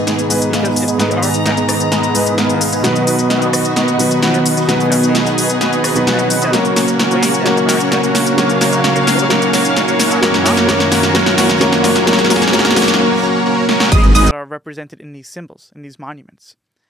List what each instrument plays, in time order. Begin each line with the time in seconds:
Already playing: grand piano G#2 G#3 B3 D#4 B4, string section D#3 B3 G#4, riser
0.07 supersaw synth B3 D#4 G#4 B4 D#5, snare, closed hi-hat, cabasa
0.19 closed hi-hat, cabasa
0.29 grand piano G#2 G#3 B3 D#4 B4, open hi-hat, cabasa
0.42 closed hi-hat, cabasa
0.53 supersaw synth B3 D#4 G#4 B4 F5, snare, closed hi-hat, cabasa
0.65 closed hi-hat, cabasa
0.76 open hi-hat, cabasa
0.88 supersaw synth B3 D#4 G#4 B4 D#5, closed hi-hat, cabasa
0.98 grand piano G#2 G#3 B3 D#4 B4, supersaw synth B3 D#4 G#4 B4 D#5, string section A#5, snare, closed hi-hat, cabasa
1.11 closed hi-hat, cabasa
1.23 supersaw synth B3 D#4 G#4 B4 D#5, open hi-hat, cabasa
1.34 closed hi-hat, cabasa
1.46 snare, closed hi-hat, cabasa
1.57 supersaw synth B3 D#4 G#4 B4 D#5, closed hi-hat, cabasa
1.69 cross-stick, open hi-hat, cabasa
1.80 closed hi-hat, cabasa
1.92 supersaw synth B3 D#4 G#4 B4 D#5, snare, closed hi-hat, cabasa
2.03 closed hi-hat, cabasa
2.14 grand piano G#2 G#3 B3 D#4 B4, open hi-hat, cabasa
2.26 closed hi-hat, cabasa
2.38 supersaw synth B3 D#4 G#4 B4 F5, snare, closed hi-hat, cabasa
2.49 closed hi-hat, cabasa
2.61 open hi-hat, cabasa
2.72 supersaw synth B3 D#4 G#4 B4 D#5, closed hi-hat, cabasa
2.83 grand piano B2 F#3 B3 D#4 B4, supersaw synth B3 D#4 F#4 B4 D#5, string section F#4, snare, closed hi-hat, cabasa
2.96 closed hi-hat, cabasa
3.07 supersaw synth B3 D#4 F#4 B4 D#5, open hi-hat, cabasa
3.19 closed hi-hat, cabasa
3.30 snare, closed hi-hat, cabasa
3.42 supersaw synth B3 D#4 F#4 B4 D#5, closed hi-hat, cabasa
3.53 cross-stick, open hi-hat, cabasa
3.65 closed hi-hat, cabasa
3.76 supersaw synth B3 D#4 F#4 B4 D#5, snare, closed hi-hat, cabasa
3.88 closed hi-hat, cabasa
3.98 grand piano B2 F#3 B3 D#4 B4, open hi-hat, cabasa
4.11 closed hi-hat, cabasa
4.23 supersaw synth B3 D#4 F#4 B4 F#5, snare, closed hi-hat, cabasa
4.34 closed hi-hat, cabasa
4.46 open hi-hat, cabasa
4.57 supersaw synth B3 D#4 F#4 B4 D#5, closed hi-hat, cabasa
4.67 grand piano B2 F#3 B3 D#4 B4, supersaw synth B3 D#4 F#4 B4 D#5, string section G#4, snare, closed hi-hat, cabasa
4.80 closed hi-hat, cabasa
4.92 supersaw synth B3 D#4 F#4 B4 D#5, open hi-hat, cabasa
5.03 closed hi-hat, cabasa
5.15 snare, closed hi-hat, cabasa
5.26 supersaw synth B3 D#4 F#4 B4 D#5, closed hi-hat, cabasa
5.38 open hi-hat, cabasa
5.49 closed hi-hat, cabasa
5.61 supersaw synth B3 D#4 F#4 B4 D#5, snare, closed hi-hat, cabasa
5.73 closed hi-hat, cabasa
5.84 cross-stick, open hi-hat, cabasa
5.95 grand piano B2 F#3 B3 D#4 B4, closed hi-hat, cabasa
6.06 grand piano B2 F#3 B3 D#4 B4, supersaw synth B3 D#4 F#4 B4 F#5, snare, closed hi-hat, cabasa
6.19 closed hi-hat, cabasa
6.30 open hi-hat, cabasa
6.42 supersaw synth B3 D#4 F#4 B4 D#5, closed hi-hat, cabasa
6.52 string section C#3 A#3 F#4, grand piano F#3 A#3 C#4 A#4, supersaw synth A#3 C#4 F#4 A#4 C#5, snare, closed hi-hat, cabasa
6.65 closed hi-hat, cabasa
6.76 supersaw synth A#3 C#4 F#4 A#4 C#5, snare, open hi-hat, cabasa
6.88 closed hi-hat, cabasa
6.99 snare, closed hi-hat, cabasa
7.11 supersaw synth A#3 C#4 F#4 A#4 C#5, closed hi-hat, cabasa
7.23 snare, open hi-hat, cabasa
7.34 closed hi-hat, cabasa
7.44 grand piano F#3 A#3 C#4 A#4, supersaw synth A#3 C#4 F#4 A#4 C#5, snare, closed hi-hat, cabasa
7.57 closed hi-hat, cabasa
7.69 supersaw synth A#3 C#4 F#4 A#4 C#5, snare, open hi-hat, cabasa
7.80 closed hi-hat, cabasa
7.92 snare, closed hi-hat, cabasa
8.03 supersaw synth A#3 C#4 F#4 A#4 C#5, closed hi-hat, cabasa
8.15 snare, open hi-hat, cabasa
8.26 closed hi-hat, cabasa
8.37 grand piano F#3 A#3 C#4 A#4, supersaw synth A#3 C#4 F#4 A#4 C#5, string section F5, snare, closed hi-hat, cabasa
8.49 closed hi-hat, cabasa
8.61 supersaw synth A#3 C#4 F#4 A#4 C#5, snare, open hi-hat, cabasa
8.73 closed hi-hat, cabasa
8.84 snare, closed hi-hat, cabasa
8.96 supersaw synth A#3 C#4 F#4 A#4 C#5, closed hi-hat, cabasa
9.07 snare, open hi-hat, cabasa
9.19 closed hi-hat, cabasa
9.29 grand piano F#3 A#3 C#4 A#4, supersaw synth A#3 C#4 F#4 A#4 C#5, snare, closed hi-hat, cabasa
9.42 closed hi-hat, cabasa
9.53 supersaw synth A#3 C#4 F#4 A#4 C#5, snare, open hi-hat, cabasa
9.65 closed hi-hat, cabasa
9.76 snare, closed hi-hat, cabasa
9.88 supersaw synth A#3 C#4 F#4 A#4 C#5, closed hi-hat, cabasa
10.00 snare, open hi-hat, cabasa
10.11 closed hi-hat, cabasa
10.21 string section F#2 D#3 F#4, grand piano F#3 A#3 C#4 A#4, supersaw synth A#3 C#4 F#4 A#4 C#5, snare, closed hi-hat, cabasa
10.34 snare, closed hi-hat, cabasa
10.46 supersaw synth A#3 C#4 F#4 A#4 C#5, snare, open hi-hat, cabasa
10.57 snare, closed hi-hat, cabasa
10.68 grand piano F#3 A#3 C#4 A#4, supersaw synth A#3 C#4 F#4 A#4 C#5, snare, closed hi-hat, cabasa
10.80 snare, closed hi-hat, cabasa
10.92 supersaw synth A#3 C#4 F#4 A#4 C#5, snare, open hi-hat, cabasa
11.03 snare, closed hi-hat, cabasa
11.14 grand piano F#3 A#3 C#4 A#4, supersaw synth A#3 C#4 F#4 A#4 C#5, snare, closed hi-hat, cabasa
11.26 snare, closed hi-hat, cabasa
11.38 supersaw synth A#3 C#4 F#4 A#4 C#5, snare, open hi-hat, cabasa
11.49 snare, closed hi-hat, cabasa
11.60 grand piano F#3 A#3 C#4 A#4, supersaw synth A#3 C#4 F#4 A#4 C#5, snare, closed hi-hat, cabasa
11.73 snare, closed hi-hat, cabasa
11.84 supersaw synth A#3 C#4 F#4 A#4 C#5, snare, open hi-hat, cabasa
11.96 snare, closed hi-hat, cabasa
12.06 grand piano F#3 A#3 C#4 A#4, supersaw synth A#3 C#4 F#4 A#4 C#5, string section G#4, snare, closed hi-hat, cabasa
12.13 snare
12.19 snare, closed hi-hat, cabasa
12.25 snare
12.29 grand piano F#3 A#3 C#4 A#4, supersaw synth A#3 C#4 F#4 A#4 C#5, snare, open hi-hat, cabasa
12.36 snare
12.42 snare, closed hi-hat, cabasa
12.48 snare
12.52 grand piano F#3 A#3 C#4 A#4, supersaw synth A#3 C#4 F#4 A#4 C#5, snare, closed hi-hat, cabasa
12.59 snare
12.65 snare, closed hi-hat, cabasa
12.71 snare
12.75 grand piano F#3 A#3 C#4 A#4, supersaw synth A#3 C#4 F#4 A#4 C#5, snare, open hi-hat, cabasa
12.82 snare
12.88 snare, closed hi-hat, cabasa
12.94 snare
13.00 supersaw synth A#3 C#4 F#4 A#4 C#5
13.23 supersaw synth A#3 C#4 F#4 A#4 C#5
13.46 supersaw synth A#3 C#4 F#4 A#4 C#5
13.69 supersaw synth A#3 C#4 F#4 A#4 C#5, snare
13.80 snare
13.92 detuned saw bass G#1, string section D#3 B3 G#4, supersaw synth B3 D#4 G#4 B4 D#5, synth pluck D#6, kick, closed hi-hat, crash, impact, cabasa
14.03 closed hi-hat, cabasa
14.15 detuned saw bass G#1, supersaw synth B3 D#4 G#4 B4 D#5, synth pluck D#6, open hi-hat, cabasa
14.26 closed hi-hat, cabasa